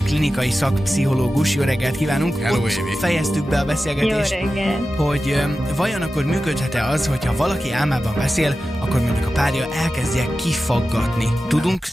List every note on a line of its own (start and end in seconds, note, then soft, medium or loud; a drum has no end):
0.00 0.11 G2 medium
0.00 3.44 A#3 medium
0.00 3.44 D4 medium
0.00 0.11 G4 medium
0.00 3.44 G4 medium
0.00 3.44 A#4 medium
0.00 3.44 D5 medium
0.00 1.10 G5 soft
0.00 sub drop medium
0.19 0.34 G3 soft
0.43 0.57 G2 soft
0.43 taiko soft
0.66 0.74 G1 medium
0.66 0.81 G2 medium
0.66 0.75 G2 soft
0.66 0.88 G3 soft
0.66 0.81 G3 medium
0.66 0.88 G4 soft
0.90 0.98 G1 soft
0.90 0.99 G2 soft
0.90 1.04 G3 soft
0.90 0.98 G3 soft
0.90 1.04 D4 soft
0.90 0.98 G4 soft
1.12 1.27 G2 soft
1.12 2.50 A#5 soft
1.36 1.44 G1 soft
1.36 1.51 G2 medium
1.36 1.46 G2 soft
1.36 1.45 G3 soft
1.36 1.51 A#3 medium
1.36 1.45 G4 soft
1.60 1.68 G1 medium
1.60 1.74 G2 medium
1.60 1.69 G2 medium
1.60 1.82 G3 soft
1.60 1.75 G3 medium
1.60 1.82 G4 soft
1.83 1.91 G1 soft
1.83 1.98 G2 medium
1.83 1.93 G2 soft
1.83 1.91 G3 soft
1.83 1.91 G4 soft
1.83 1.98 G4 medium
2.08 2.22 G3 medium
2.31 2.45 G2 soft
2.53 2.61 G1 medium
2.53 2.62 G2 medium
2.53 2.68 G2 medium
2.53 2.75 G3 medium
2.53 2.68 G3 medium
2.53 2.76 G4 medium
2.77 2.85 G1 soft
2.77 2.85 G2 soft
2.77 2.85 G3 soft
2.77 2.92 G3 medium
2.77 2.91 D4 medium
2.77 2.85 G4 soft
2.77 4.14 C6 soft
3.01 3.15 G2 medium
3.24 3.32 G1 soft
3.24 3.32 G2 soft
3.24 3.39 G2 medium
3.24 3.32 G3 soft
3.24 3.38 A#3 medium
3.24 3.32 G4 soft
3.47 3.55 C2 medium
3.47 3.62 C2 medium
3.47 3.55 C3 medium
3.47 3.62 C3 medium
3.47 7.22 G3 medium
3.47 3.69 G3 soft
3.47 7.23 C4 medium
3.47 3.69 G4 medium
3.47 7.18 G4 medium
3.47 8.12 C5 soft
3.47 7.22 D#5 medium
3.47 7.22 D#5 soft
3.47 taiko medium
3.70 3.79 C2 soft
3.70 3.85 C2 medium
3.70 3.79 C3 soft
3.70 3.79 G3 soft
3.70 3.85 C4 medium
3.70 3.79 G4 soft
3.70 4.63 D#6 soft
3.95 4.09 C3 medium
4.18 4.32 C2 soft
4.41 4.55 C2 medium
4.41 4.50 C2 medium
4.41 4.49 C3 medium
4.41 4.55 C3 medium
4.41 4.63 G3 medium
4.41 4.63 G4 medium
4.64 4.73 C2 soft
4.64 4.73 C3 soft
4.64 4.79 C3 medium
4.64 4.73 G3 soft
4.64 4.79 G3 medium
4.64 4.72 G4 soft
4.64 6.01 D#6 soft
4.88 5.02 C2 medium
5.11 5.19 C2 soft
5.11 5.26 C2 soft
5.11 5.20 C3 soft
5.11 5.26 D#3 medium
5.11 5.20 G3 soft
5.11 5.19 G4 soft
5.35 5.43 C2 medium
5.35 5.49 C2 medium
5.35 5.49 C3 medium
5.35 5.43 C3 medium
5.35 5.57 G3 medium
5.35 5.57 G4 medium
5.58 5.72 C2 medium
5.58 5.66 C2 soft
5.58 5.67 C3 soft
5.58 5.66 G3 soft
5.58 5.73 C4 medium
5.58 5.66 G4 soft
5.81 5.96 C3 medium
6.05 6.19 C2 medium
6.28 6.37 C2 medium
6.28 6.43 C2 medium
6.28 6.43 C3 medium
6.28 6.37 C3 medium
6.28 6.50 G3 medium
6.28 6.50 G4 medium
6.52 6.60 C2 medium
6.52 6.66 C3 medium
6.52 6.60 C3 soft
6.52 6.60 G3 soft
6.52 6.66 G3 medium
6.52 6.60 G4 soft
6.75 6.90 C2 medium
6.75 8.12 F5 soft
6.75 8.12 F6 medium
6.99 7.07 C2 medium
6.99 7.13 C2 medium
6.99 7.08 C3 soft
6.99 7.13 D#3 medium
6.99 7.07 G3 medium
6.99 7.07 G4 medium
7.22 7.30 D#2 medium
7.22 7.37 D#2 medium
7.22 7.37 D#3 medium
7.22 7.31 D#3 medium
7.22 7.44 G3 medium
7.22 10.94 G3 medium
7.22 10.96 A#3 medium
7.22 7.44 G4 medium
7.22 10.96 A#4 medium
7.22 10.94 D#5 medium
7.22 11.75 D#5 medium
7.22 taiko loud
7.45 7.54 D#2 medium
7.45 7.60 D#2 medium
7.45 7.54 D#3 soft
7.45 7.54 G3 soft
7.45 7.61 D#4 medium
7.45 7.53 G4 medium
7.70 7.84 D#3 medium
7.92 8.07 D#2 medium
8.16 8.30 D#2 medium
8.16 8.24 D#2 medium
8.16 8.24 D#3 medium
8.16 8.31 D#3 medium
8.16 8.38 G3 medium
8.16 8.38 G4 medium
8.16 10.96 A#4 medium
8.16 taiko medium
8.39 8.48 D#2 soft
8.39 8.54 D#3 medium
8.39 8.48 D#3 soft
8.39 8.47 G3 medium
8.39 8.54 A#3 medium
8.39 8.48 G4 medium
8.63 8.77 D#2 medium
8.86 9.01 D#2 medium
8.86 8.95 D#2 medium
8.86 8.95 D#3 soft
8.86 8.94 G3 medium
8.86 9.01 G3 medium
8.86 8.94 G4 medium
9.09 9.17 D#2 medium
9.09 9.24 D#2 medium
9.09 9.24 D#3 medium
9.09 9.19 D#3 medium
9.09 9.32 G3 medium
9.09 9.32 G4 medium
9.09 taiko medium
9.33 9.41 D#2 soft
9.33 9.47 D#2 medium
9.33 9.42 D#3 soft
9.33 9.41 G3 medium
9.33 9.47 D#4 medium
9.33 9.41 G4 medium
9.33 10.70 C5 soft
9.33 10.71 C6 soft
9.56 9.71 D#3 medium
9.80 9.94 D#2 medium
9.80 11.17 D#6 soft
10.03 10.17 D#2 medium
10.03 10.11 D#2 medium
10.03 10.17 D#3 medium
10.03 10.11 D#3 medium
10.03 10.25 G3 medium
10.03 10.25 G4 medium
10.03 taiko medium
10.26 10.35 D#2 soft
10.26 10.41 D#3 medium
10.26 10.36 D#3 soft
10.26 10.34 G3 medium
10.26 10.41 A#3 medium
10.26 10.34 G4 soft
10.51 10.65 D#2 medium
10.73 10.82 D#2 medium
10.73 10.88 D#2 medium
10.73 10.82 D#3 soft
10.73 10.88 G3 medium
10.73 10.81 G3 medium
10.73 10.81 G4 medium
10.96 11.05 A#1 medium
10.96 11.12 A#2 medium
10.96 11.05 A#2 medium
10.96 11.75 F3 medium
10.96 11.19 A#3 medium
10.96 11.11 A#3 medium
10.96 11.75 A#3 medium
10.96 11.19 F4 medium
10.96 11.75 A#4 medium
10.96 11.75 C5 soft
10.96 11.75 F5 medium
10.96 11.75 C6 soft
10.96 taiko loud
11.20 11.29 A#1 medium
11.20 11.29 A#2 soft
11.20 11.35 A#2 medium
11.20 11.28 A#3 soft
11.20 11.28 F4 soft
11.20 11.34 A#4 medium
11.45 11.59 A#3 medium
11.68 11.75 A#2 medium